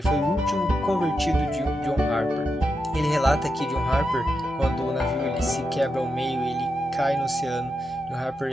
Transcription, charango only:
X:1
M:2/4
L:1/16
Q:1/4=88
K:Em
V:1 name="Charango"
[GBdgb]2 [Bdgb] [Bdb] [GBdgb]2 [Bdgb] [Bdb] | [Adf]2 [Adf] [df] [Adf]2 [Adf] [df] | [EGBeg]2 [EBeg] [EBg] [EGBeg]2 [EBeg] [EBg] | [EGBeg]2 [EBeg] [EBg] [EGBeg]2 [EBeg] [EBg] |
[EGBeg]8- | [EGBeg]8 |]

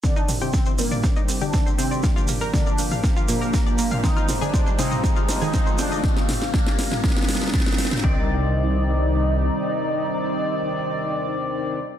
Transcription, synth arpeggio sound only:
X:1
M:4/4
L:1/16
Q:1/4=120
K:Cm
V:1 name="Synth arpeggio sound"
C E C G C c C d C E C G C c C d | B, F B, B B, d B, f B, F B, B B, d B, f | C F C A C c C e C F C A C c C e | z16 |
C2 z12 z2 | z16 |]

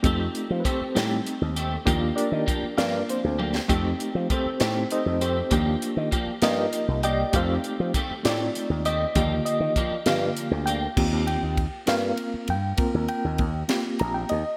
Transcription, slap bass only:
X:1
M:6/8
L:1/16
Q:3/8=66
K:Eblyd
V:1 name="Slap bass" clef=bass
F,,2 z F, z2 A,,2 z E,,3 | E,,2 z E, z2 G,,2 z D,,3 | F,,2 z F, z2 A,,2 z F,,3 | E,,2 z E, z2 G,,2 z C,,3 |
F,,2 z F, z2 A,,2 z E,,3 | E,,2 z E, z2 G,,2 z D,,3 | [K:Eb] E,, E,,2 E,,2 z G,,2 z2 G,,2 | z E,, z E,, E,,2 z2 B,,,2 E,, z |]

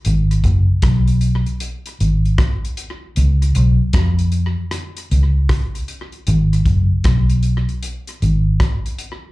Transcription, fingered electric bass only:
X:1
M:4/4
L:1/16
Q:"Swing 16ths" 1/4=77
K:G#dor
V:1 name="Fingered electric bass" clef=bass
G,,,2 F,,, z B,,,3 z3 G,,,2 z4 | C,,2 B,,, z E,,3 z3 C,,2 z4 | G,,,2 F,,, z B,,,3 z3 G,,,2 z4 |]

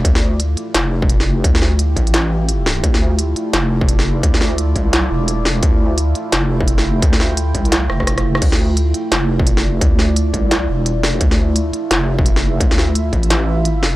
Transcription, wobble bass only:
X:1
M:4/4
L:1/8
Q:"Swing 16ths" 1/4=172
K:Dm
V:1 name="Wobble bass" clef=bass
D,,3 z F,,,4 | D,,3 A,,,4- A,,, | D,,3 z F,,,4 | D,,3 C,,2 E,,,3 |
D,,3 z F,,,4 | D,,3 C,,2 F,,,3 | D,,3 z F,,,4 | D,,3 C,,2 E,,,3 |
D,,3 z F,,,4 | D,,3 A,,,4- A,,, |]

